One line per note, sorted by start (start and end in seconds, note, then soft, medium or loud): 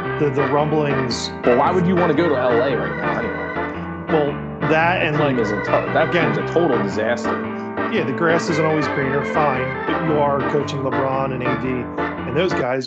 0.00 0.20 G4 medium
0.04 0.31 C2 medium
0.04 0.35 C3 medium
0.04 0.35 G3 medium
0.38 0.53 G2 medium
0.38 0.55 C3 medium
0.38 0.56 G3 medium
0.38 0.48 E4 medium
0.38 0.48 G4 medium
0.38 0.48 A#4 medium
0.38 0.48 D5 loud
0.57 0.84 E2 medium
0.57 0.88 C3 medium
0.57 0.88 A3 medium
0.90 1.06 E2 medium
0.90 1.08 C3 medium
0.90 1.08 A3 medium
0.90 1.00 E4 medium
0.90 1.00 G4 medium
0.90 1.00 A#4 medium
0.90 1.00 D5 medium
1.10 1.37 E2 medium
1.10 1.41 C3 medium
1.10 1.41 G3 medium
1.43 1.59 E2 medium
1.43 1.61 C3 medium
1.43 1.62 G3 medium
1.43 1.54 E4 medium
1.43 1.53 G4 medium
1.43 1.53 A#4 medium
1.43 1.53 E5 medium
1.63 2.04 F#1 medium
1.63 1.94 C3 medium
1.63 1.94 A3 medium
1.97 2.14 C3 medium
1.97 2.14 A3 medium
1.97 2.06 E4 medium
1.97 2.06 G4 medium
1.97 2.06 A#4 medium
1.97 2.07 D5 loud
2.16 2.42 G1 medium
2.16 2.47 G2 medium
2.16 2.47 D3 medium
2.16 2.34 A#4 loud
2.36 2.52 G4 medium
2.49 2.65 G1 medium
2.49 2.67 G2 medium
2.49 2.67 D3 medium
2.49 2.60 D4 medium
2.49 2.60 F4 medium
2.49 2.53 A4 medium
2.49 2.60 B4 medium
2.53 2.69 A#4 medium
2.69 2.95 D2 medium
2.69 2.99 G2 medium
2.69 2.99 E3 loud
2.69 2.87 G4 medium
2.83 2.89 A#4 medium
2.88 3.55 B4 loud
3.02 3.18 D2 medium
3.02 3.20 G2 medium
3.02 3.20 E3 medium
3.02 3.12 D4 medium
3.02 3.13 F4 medium
3.02 3.12 A4 medium
3.02 3.13 D5 medium
3.22 3.48 E2 medium
3.22 3.52 G2 medium
3.22 3.52 D3 medium
3.55 3.70 E2 medium
3.55 3.73 G2 medium
3.55 3.73 D3 medium
3.55 3.65 D4 medium
3.55 3.65 F4 medium
3.55 3.65 A4 medium
3.55 3.65 B4 medium
3.74 4.00 F2 medium
3.74 4.05 G2 medium
3.74 4.05 E3 medium
4.07 4.23 F2 medium
4.07 4.25 G2 medium
4.07 4.25 E3 medium
4.07 4.18 D4 medium
4.07 4.18 F4 medium
4.07 4.18 A4 medium
4.07 4.18 B4 medium
4.27 4.53 D2 medium
4.27 4.58 G2 medium
4.27 4.58 D3 medium
4.60 4.75 D2 medium
4.60 4.78 G2 medium
4.60 4.78 D3 medium
4.60 4.71 D4 medium
4.60 4.71 F4 medium
4.60 4.71 A4 medium
4.60 4.71 B4 loud
4.80 5.06 B1 medium
4.80 5.11 G2 medium
4.80 5.11 E3 loud
5.12 5.29 B1 medium
5.12 5.31 G2 medium
5.12 5.32 E3 medium
5.12 5.24 D4 medium
5.12 5.24 F4 medium
5.12 5.14 G#4 medium
5.12 5.23 A4 medium
5.12 5.24 B4 medium
5.33 5.59 B1 medium
5.33 5.63 G2 medium
5.33 5.64 D3 medium
5.33 5.67 B4 medium
5.67 5.82 B1 medium
5.67 5.84 G2 medium
5.67 5.84 D3 medium
5.67 5.76 D4 medium
5.67 5.76 F4 medium
5.67 5.76 A4 medium
5.67 5.76 D5 medium
5.67 5.87 E5 medium
5.86 6.27 B1 medium
5.86 6.16 G2 medium
5.86 6.16 E3 medium
5.86 6.71 G4 medium
5.86 6.38 B4 medium
6.19 6.37 G2 medium
6.19 6.37 E3 medium
6.19 6.29 D4 medium
6.19 6.29 F4 medium
6.19 6.29 A4 medium
6.19 6.29 D5 medium
6.39 6.65 C2 medium
6.39 6.69 C3 medium
6.39 6.69 G3 loud
6.72 6.87 C2 medium
6.72 6.89 C3 medium
6.72 6.90 G3 medium
6.72 6.82 D4 medium
6.72 6.82 E4 medium
6.72 6.82 G4 medium
6.72 6.82 A#4 medium
6.91 7.17 G2 medium
6.91 7.21 C3 medium
6.91 7.22 A3 medium
7.24 7.39 G2 medium
7.24 7.42 C3 medium
7.24 7.42 A3 medium
7.24 7.34 D4 medium
7.24 7.34 E4 medium
7.24 7.34 G4 medium
7.24 7.34 A#4 loud
7.44 7.70 A2 medium
7.44 7.74 C3 medium
7.44 7.74 G3 medium
7.77 7.92 A2 medium
7.77 7.94 C3 medium
7.77 7.95 G3 medium
7.77 7.87 D4 medium
7.77 7.87 E4 medium
7.77 7.87 G4 medium
7.77 7.87 A#4 medium
7.96 8.22 A#2 medium
7.96 8.27 C3 medium
7.96 8.27 A3 medium
8.29 8.45 A#2 medium
8.29 8.47 C3 medium
8.29 8.47 A3 medium
8.29 8.39 D4 medium
8.29 8.39 E4 medium
8.29 8.39 G4 medium
8.29 8.39 A#4 medium
8.47 8.74 G2 medium
8.47 8.79 C3 medium
8.47 8.79 G3 medium
8.47 8.51 B4 medium
8.47 8.67 C5 loud
8.70 8.85 D5 medium
8.82 8.97 G2 medium
8.82 8.99 C3 medium
8.82 9.00 G3 medium
8.82 8.92 D4 medium
8.82 8.92 E4 medium
8.82 8.92 G4 medium
8.82 8.92 A4 medium
8.86 9.02 C5 medium
9.01 9.27 E2 medium
9.01 9.32 C3 medium
9.01 9.32 A3 medium
9.01 9.20 A4 medium
9.21 9.37 C5 medium
9.34 9.49 E2 medium
9.34 9.52 C3 medium
9.34 9.53 A3 medium
9.34 9.44 D4 medium
9.34 9.44 E4 medium
9.34 9.44 G4 medium
9.34 9.44 A#4 medium
9.39 9.55 D5 loud
9.54 9.80 E2 medium
9.54 9.84 C3 medium
9.54 9.84 G3 medium
9.54 9.72 C5 medium
9.74 9.90 A4 medium
9.87 10.03 E2 medium
9.87 10.05 C3 medium
9.87 10.05 G3 medium
9.87 9.97 D4 medium
9.87 9.92 E4 medium
9.87 9.97 G4 medium
9.87 9.97 A#4 medium
9.92 10.18 C4 loud
9.92 10.19 E4 loud
10.07 10.47 F1 medium
10.07 10.37 C3 medium
10.07 10.37 A3 medium
10.39 10.57 C3 medium
10.39 10.57 A3 medium
10.39 10.50 D4 medium
10.39 10.50 E4 medium
10.39 10.50 G4 medium
10.39 10.50 A#4 loud
10.60 10.86 G1 medium
10.60 10.90 G2 medium
10.60 10.90 D3 medium
10.92 11.08 G1 medium
10.92 11.10 G2 medium
10.92 11.11 D3 medium
10.92 11.02 D4 medium
10.92 11.02 F4 medium
10.92 11.02 A4 medium
10.92 11.02 B4 loud
11.12 11.38 D2 medium
11.12 11.42 G2 medium
11.12 11.42 E3 loud
11.45 11.61 D2 medium
11.45 11.62 G2 medium
11.45 11.63 E3 medium
11.45 11.55 D4 medium
11.45 11.55 F4 medium
11.45 11.55 A4 medium
11.45 11.55 D5 loud
11.64 11.91 E2 loud
11.64 11.95 G2 medium
11.64 11.95 D3 medium
11.97 12.13 E2 medium
11.97 12.15 G2 medium
11.97 12.16 D3 medium
11.97 12.07 D4 medium
11.97 12.07 F4 medium
11.97 12.08 A4 medium
11.97 12.07 B4 medium
12.18 12.43 F2 medium
12.18 12.48 G2 medium
12.18 12.48 E3 medium
12.50 12.63 F2 medium
12.50 12.63 G2 medium
12.50 12.63 E3 medium
12.50 12.60 D4 medium
12.50 12.60 F4 medium
12.50 12.60 A4 medium
12.50 12.60 B4 loud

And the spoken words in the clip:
The the rumblings. Well, of, why would you want to go to L.A. right now anyway? Well, that, that and like is a to- that again, team's a total disaster. Yeah, the grass isn't always greener. Fine, but you are coaching LeBron and AD and those guys.